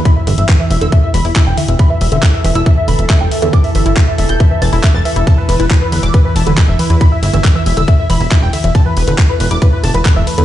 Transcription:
<<
  \new Staff \with { instrumentName = "Analog synth lead" } { \time 4/4 \key c \major \tempo 4 = 138 b''16 e''16 e''16 e''16 r16 e''16 e''16 e'''16 e''16 e''16 b''16 e''16 e''16 g''16 e''16 e''16 | b''16 e''16 e''16 e''16 r16 e''16 e''16 e'''16 e''16 e''16 b''16 e''16 e''16 g''16 e''16 e''16 | d'''16 e''16 e''16 e''16 r16 e''16 e''16 g'''16 e''16 e''16 a'''16 e''16 e''16 a'''16 e''16 e''16 | a''16 b'16 b'16 b'16 r16 b'16 b'16 d'''16 b'16 b'16 a''16 b'16 b'16 e''16 b'16 b'16 |
b''16 e''16 e''16 e''16 r16 e''16 e''16 e'''16 e''16 e''16 b''16 e''16 e''16 g''16 e''16 e''16 | a''16 b'16 b'16 b'16 r16 b'16 b'16 d'''16 b'16 b'16 a''16 b'16 b'16 e''16 b'16 b'16 | }
  \new Staff \with { instrumentName = "Ambient pad" } { \time 4/4 \key c \major <e e'>1 | a'1~ | a'1 | e'1~ |
e'1 | a1 | }
  \new Staff \with { instrumentName = "Synth arpeggio sound" } { \clef bass \time 4/4 \key c \major e'16 r16 d16 r16 e16 e16 r16 d16 r8 e16 e'16 e'16 r16 d16 r16 | e16 e16 r16 d16 r8 e16 e'16 e'16 r16 d16 r16 e16 e16 r16 d16 | r8 e16 e'16 e'16 r16 d16 r16 e16 e16 e16 e'16 r16 e16 e16 e'16 | r8 e16 e'16 e'16 r16 d16 e16 r16 e16 r16 d16 r8 e16 e'16 |
e'16 r16 d16 e16 r16 e16 r16 d16 r8 e16 e'16 e'16 r16 d16 e16 | r16 e16 r16 d16 r8 e16 e'16 e'16 r16 d16 e16 r16 e16 r16 d16 | }
  \new Staff \with { instrumentName = "Analog synth bass" } { \clef bass \time 4/4 \key c \major r8 g,,16 g,,16 r8 e,,16 e,,16 r8 e,,16 e,,16 r16 e,,16 r16 e,,16 | r8 e,,16 e,,16 r8 e,,16 e,,16 r8 e,,16 e,,16 r16 e,,16 r16 e,16 | r8 g,,16 g,,16 r8 e,,16 e,,16 r8 e,,16 e,,16 r16 e,,16 r16 e,,16 | r8 e,,16 e,,16 r8 e,,16 e,,16 r8 e,,16 e,,16 r16 e,,16 r16 e,16 |
r8 g,,16 g,,16 r8 e,,16 e,,16 r8 e,,16 e,,16 r16 e,,16 r16 e,,16 | r8 e,,16 e,,16 r8 e,,16 e,,16 r8 e,,16 e,,16 r16 e,,16 r16 e,16 | }
  \new DrumStaff \with { instrumentName = "Drums" } \drummode { \time 4/4 <hh bd>8 hho16 hh16 <hc hh bd>8 hho16 hh16 <hh bd>8 hho16 hho16 <hc hh bd>8 hho16 hh16 | <hh bd>8 hho16 hh16 <hc hh bd>8 hho16 hh16 <hh bd>8 hho16 hh16 <hc hh bd>8 hho16 hh16 | <hh bd>16 hho16 hho16 hh16 <hc hh bd>8 hho16 hh16 <hh bd>8 hho16 hho16 <hc hh bd>8 hho16 hh16 | <hh bd cymr>8 <hho cymr>16 hh16 <hc hh bd cymr>8 <hho cymr>16 hh16 <hh bd cymr>8 <hho cymr>16 hh16 <hc hh bd cymr>8 <hho cymr>16 hh16 |
<hh bd cymr>8 <hho cymr>16 hh16 <hc hh bd cymr>8 <hho cymr>16 hh16 <hh bd cymr>8 <hho cymr>16 hho16 <hc hh bd cymr>8 <hho cymr>16 hh16 | <hh bd cymr>8 <hho cymr>16 hh16 <hc hh bd cymr>8 <hho cymr>16 hh16 <hh bd cymr>8 <hho cymr>16 hh16 <hc hh bd cymr>8 <hho cymr>16 hh16 | }
>>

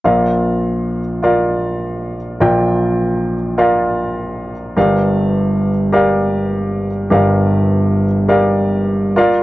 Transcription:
<<
  \new Staff \with { instrumentName = "Grand piano" } { \time 4/4 \key bes \major \tempo 4 = 102 <f' bes' d'' f''>4. r8 <f' bes' d'' f''>4. r8 | <f' bes' d'' g''>4. r8 <f' bes' d'' f''>4. r8 | <g' bes' d'' f''>4. r8 <g' bes' d'' f''>4. r8 | <g' bes' d'' f''>4. r8 <g' bes' d'' f''>4. <f' bes' d'' f''>8 | }
  \new Staff \with { instrumentName = "Grand piano" } { \clef bass \time 4/4 \key bes \major <bes,, bes,>1 | <bes,, bes,>1 | <g,, g,>1 | <g,, g,>2.~ <g,, g,>8 r8 | }
>>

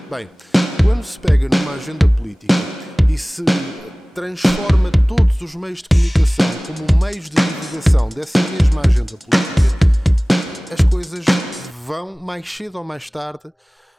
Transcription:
\new DrumStaff \with { instrumentName = "Drums" } \drummode { \time 4/4 \tempo 4 = 123 r4 sn8 bd8 r8 bd8 sn4 | bd4 sn4 bd4 sn4 | r4 sn8 bd8 bd8 bd8 r4 | <cymc hh bd>16 hh16 <hh bd>16 hh16 <hh sn>16 hh16 hh16 hh16 <hh bd>16 hh16 hh16 hh16 <hc hh sn>16 hh16 hho16 hh16 |
<hh bd>16 hh16 hh16 hh16 <hh sn>16 hh16 <hh bd>16 hh16 <hh bd>16 hh16 hh16 hh16 <hc hh sn>16 hh16 <hho bd>16 hh16 | <hh bd>16 hh16 <hh bd>16 hh16 <hh sn>16 hh16 hh16 hh16 <hh bd>16 hh16 hh16 hh16 <hc hh sn>16 hh16 hho16 hh16 | }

